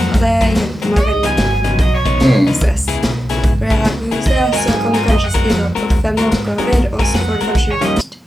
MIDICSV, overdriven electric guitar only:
0, 0, Header, 1, 2, 480
1, 0, Start_track
1, 0, Tempo, 411805
1, 1127, Time_signature, 4, 2, 24, 8
1, 9336, End_track
2, 0, Start_track
2, 0, Title_t, "Overdriven electric guitar"
2, 0, Program_c, 0, 29
2, 0, Note_on_c, 0, 78, 84
2, 160, Note_off_c, 0, 78, 0
2, 1147, Note_on_c, 0, 75, 92
2, 1448, Note_off_c, 0, 75, 0
2, 1470, Note_on_c, 0, 80, 79
2, 2080, Note_off_c, 0, 80, 0
2, 2110, Note_on_c, 0, 75, 76
2, 2255, Note_off_c, 0, 75, 0
2, 2274, Note_on_c, 0, 73, 80
2, 2727, Note_off_c, 0, 73, 0
2, 4989, Note_on_c, 0, 75, 92
2, 5289, Note_off_c, 0, 75, 0
2, 5312, Note_on_c, 0, 80, 80
2, 5920, Note_off_c, 0, 80, 0
2, 5948, Note_on_c, 0, 75, 85
2, 6108, Note_off_c, 0, 75, 0
2, 6108, Note_on_c, 0, 78, 83
2, 6563, Note_off_c, 0, 78, 0
2, 8185, Note_on_c, 0, 80, 77
2, 8330, Note_off_c, 0, 80, 0
2, 8343, Note_on_c, 0, 78, 86
2, 8954, Note_off_c, 0, 78, 0
2, 8992, Note_on_c, 0, 73, 71
2, 9134, Note_off_c, 0, 73, 0
2, 9152, Note_on_c, 0, 75, 78
2, 9293, Note_off_c, 0, 75, 0
2, 9336, End_track
0, 0, End_of_file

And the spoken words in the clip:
Og det hjelper meg veldig mye med Mm. stress. For her på huset så kan du kanskje skrive deg opp på fem oppgaver, og så får du kanskje gjort